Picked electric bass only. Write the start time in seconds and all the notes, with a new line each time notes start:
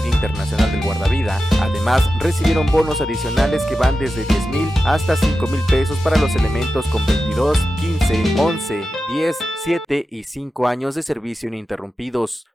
0.12 D2
0.36 D2
0.59 D2
0.83 E2
1.06 F1
1.29 F1
1.52 F1
1.75 F1
1.98 F1
2.21 F1
2.45 F1
2.68 A#1
3.15 A#1
3.37 A#1
3.60 A#1
3.84 A#1
4.07 A#1
4.30 A#1
4.53 G1
4.76 F1
4.99 F1
5.23 F1
5.46 F1
5.69 F1
5.92 F1
6.15 F1
6.38 D2
6.85 D2
7.08 D2
7.31 D2
7.54 F2
7.78 F2
8.01 F2
8.25 E2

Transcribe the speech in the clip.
Día Internacional del Guardavida. Además, recibieron bonos adicionales que van desde 10 mil hasta 5 mil pesos para los elementos con 22, 15 11, 10, 7 y 5 años de servicio ininterrumpidos.